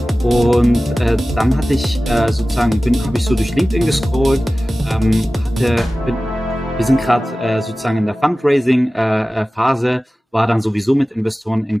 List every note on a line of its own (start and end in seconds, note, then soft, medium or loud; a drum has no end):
0.00 0.13 D3 medium
0.00 0.13 A3 medium
0.00 0.13 C4 medium
0.00 0.13 F4 medium
0.09 kick loud
0.09 closed hi-hat medium
0.20 0.27 D3 medium
0.20 0.27 A3 medium
0.20 0.27 C4 medium
0.20 0.23 C4 medium
0.20 0.27 F4 medium
0.20 closed hi-hat soft
0.31 0.39 D1 medium
0.31 0.46 D3 medium
0.31 0.46 A3 medium
0.31 0.46 C4 medium
0.31 0.37 C4 medium
0.31 0.46 F4 medium
0.31 open hi-hat loud
0.42 0.50 D2 medium
0.42 0.46 D3 medium
0.42 closed hi-hat soft
0.52 0.68 D3 medium
0.52 0.55 D3 medium
0.52 0.68 A3 medium
0.52 0.68 D4 medium
0.52 0.68 F4 medium
0.52 kick loud
0.52 closed hi-hat medium
0.64 0.68 A3 medium
0.64 closed hi-hat soft
0.74 0.83 D2 medium
0.74 0.82 D3 medium
0.74 0.82 A3 medium
0.74 0.82 D4 medium
0.74 0.82 F4 medium
0.74 open hi-hat medium
0.85 0.94 D2 medium
0.85 1.01 D3 medium
0.85 1.01 A3 medium
0.85 1.01 D4 medium
0.85 1.01 F4 medium
0.85 closed hi-hat soft
0.97 kick loud
0.97 closed hi-hat medium
1.08 1.10 C4 medium
1.08 closed hi-hat soft
1.18 1.26 D2 medium
1.18 1.34 D3 medium
1.18 1.34 A3 medium
1.18 1.25 C4 medium
1.18 1.34 D4 medium
1.18 1.34 F4 medium
1.18 kick medium
1.18 open hi-hat medium
1.29 1.37 D2 medium
1.29 1.34 D3 medium
1.29 closed hi-hat soft
1.40 1.56 D3 medium
1.40 1.43 D3 medium
1.40 1.56 A3 medium
1.40 1.56 D4 medium
1.40 1.56 F4 medium
1.40 kick loud
1.40 closed hi-hat medium
1.51 1.56 A3 loud
1.51 closed hi-hat medium
1.62 1.70 D2 medium
1.62 open hi-hat medium
1.73 1.81 D2 medium
1.73 1.89 D3 medium
1.73 1.88 A3 medium
1.73 1.88 D4 medium
1.73 1.88 F4 medium
1.73 closed hi-hat soft
1.84 kick loud
1.84 closed hi-hat medium
1.95 2.03 D3 medium
1.95 2.03 A3 medium
1.95 1.98 C4 medium
1.95 2.03 D4 medium
1.95 2.03 F4 medium
1.95 closed hi-hat soft
2.06 2.14 D1 medium
2.06 2.21 D3 medium
2.06 2.22 A3 medium
2.06 2.12 C4 medium
2.06 2.22 D4 medium
2.06 2.22 F4 medium
2.06 open hi-hat medium
2.17 2.25 D2 medium
2.17 2.21 D3 medium
2.17 closed hi-hat soft
2.28 2.30 D3 medium
2.28 2.43 D3 medium
2.28 2.43 A3 medium
2.28 2.43 A#3 medium
2.28 2.43 F4 medium
2.28 kick loud
2.28 closed hi-hat medium
2.39 2.43 A3 medium
2.39 closed hi-hat soft
2.50 2.58 A#1 medium
2.50 2.57 D3 medium
2.50 2.58 A3 medium
2.50 2.58 A#3 medium
2.50 2.58 F4 medium
2.50 open hi-hat medium
2.61 2.69 A#1 medium
2.61 2.76 D3 medium
2.61 2.76 A3 medium
2.61 2.76 A#3 medium
2.61 2.76 F4 medium
2.61 closed hi-hat medium
2.72 kick loud
2.72 closed hi-hat medium
2.83 2.85 A#3 medium
2.83 closed hi-hat medium
2.94 3.02 A#1 medium
2.94 3.09 D3 medium
2.94 3.09 A3 medium
2.94 3.00 A#3 medium
2.94 3.09 A#3 medium
2.94 3.09 F4 medium
2.94 open hi-hat medium
3.04 3.12 A#1 medium
3.04 3.09 D3 medium
3.04 closed hi-hat medium
3.15 3.18 D3 medium
3.15 3.31 D3 medium
3.15 3.31 A3 medium
3.15 3.31 A#3 medium
3.15 3.31 F4 medium
3.15 kick loud
3.15 closed hi-hat medium
3.26 3.31 A3 loud
3.26 closed hi-hat medium
3.37 3.45 A#1 medium
3.37 open hi-hat medium
3.48 3.56 A#1 medium
3.48 3.64 D3 medium
3.48 3.64 A3 medium
3.48 3.64 A#3 medium
3.48 3.64 F4 medium
3.48 closed hi-hat soft
3.59 kick loud
3.59 closed hi-hat medium
3.70 3.78 D3 medium
3.70 3.78 A3 medium
3.70 3.73 A#3 medium
3.70 3.78 A#3 medium
3.70 3.78 F4 medium
3.70 closed hi-hat soft
3.81 3.89 A#2 medium
3.81 3.96 D3 medium
3.81 3.96 A3 medium
3.81 3.96 A#3 medium
3.81 3.87 A#3 medium
3.81 3.97 F4 medium
3.81 open hi-hat medium
3.92 4.00 A#1 medium
3.92 3.96 D3 medium
3.92 closed hi-hat soft
4.03 4.18 D3 medium
4.03 4.06 D3 medium
4.03 4.18 A3 medium
4.03 4.18 A#3 medium
4.03 4.18 F4 medium
4.03 kick loud
4.03 closed hi-hat medium
4.14 4.18 A3 medium
4.14 closed hi-hat soft
4.25 4.33 A#1 medium
4.25 4.33 D3 medium
4.25 4.33 A3 medium
4.25 4.33 A#3 medium
4.25 4.33 F4 medium
4.25 open hi-hat medium
4.36 4.44 A#1 medium
4.36 4.51 D3 medium
4.36 4.51 A3 medium
4.36 4.51 A#3 medium
4.36 4.51 F4 medium
4.36 closed hi-hat soft
4.47 kick loud
4.47 closed hi-hat medium
4.58 4.60 A#3 medium
4.58 closed hi-hat soft
4.69 4.77 A#1 medium
4.69 4.84 D3 medium
4.69 4.84 A3 medium
4.69 4.84 A#3 medium
4.69 4.75 A#3 medium
4.69 4.84 F4 medium
4.69 kick medium
4.69 open hi-hat medium
4.80 4.88 A#1 medium
4.80 4.84 D3 medium
4.80 open hi-hat medium
4.91 4.93 D3 medium
4.91 5.06 D3 medium
4.91 5.06 A3 medium
4.91 5.06 A#3 medium
4.91 5.06 F4 medium
4.91 kick loud
4.91 closed hi-hat medium
5.02 5.06 A3 loud
5.02 closed hi-hat medium
5.12 5.20 A#1 medium
5.12 open hi-hat medium
5.23 5.31 A#1 medium
5.23 5.39 D3 medium
5.23 5.39 A3 medium
5.23 5.39 A#3 medium
5.23 5.39 F4 medium
5.23 closed hi-hat medium
5.34 kick loud
5.34 closed hi-hat medium
5.45 5.53 D3 medium
5.45 5.53 A3 medium
5.45 5.48 A#3 medium
5.45 5.53 A#3 medium
5.45 5.53 F4 medium
5.45 closed hi-hat soft
5.56 5.64 A#2 medium
5.56 5.72 D3 medium
5.56 5.72 A3 medium
5.56 5.72 A#3 medium
5.56 5.63 A#3 medium
5.56 5.72 F4 medium
5.56 open hi-hat medium
5.67 5.75 F2 medium
5.67 5.72 D3 medium
5.67 closed hi-hat soft
5.78 7.06 F1 medium
5.78 9.17 C3 medium
5.78 5.99 E3 medium
5.78 9.17 F3 medium
5.78 9.17 A3 medium
5.78 9.17 E4 medium
5.78 kick medium
5.78 snare medium
5.78 clap medium